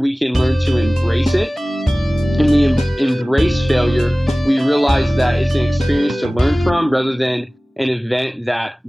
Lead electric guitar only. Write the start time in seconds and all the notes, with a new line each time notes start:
0.36 C5
1.28 D5
1.57 E5
1.87 D5
2.77 B4
3.38 C5
4.27 D5
4.58 E5
4.88 D5
5.81 B4
6.40 F4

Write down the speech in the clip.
we can learn to embrace it. And we em- embrace failure we realize that it's an experience to learn from rather than an event that